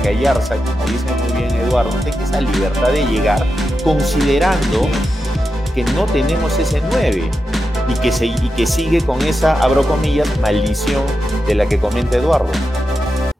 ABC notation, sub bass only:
X:1
M:4/4
L:1/16
Q:1/4=144
K:Am
V:1 name="Sub bass" clef=bass
C,,3 C,,8- C,,2 C,, C,,2 | G,,,3 G,,,8- G,,,2 G,,, G,,,2 | G,,,3 G,,,8- G,,,2 G,,, G,,,2 | A,,,3 A,,,8- A,,,2 A,,,3 |
A,,,3 A,,,8- A,,,2 A,,,3 | A,,,3 A,,,8- A,,,2 A,,,3 | A,,,3 A,,,8- A,,, A,,,4 | C,,3 C,,8- C,,2 C,,3 |]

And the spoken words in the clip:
que Ayarza, como dice muy bien Eduardo, tenga esa libertad de llegar considerando que, no tenemos ese 9 y que, se, y que sigue con esa, abro comillas, maldición de la que comenta Eduardo?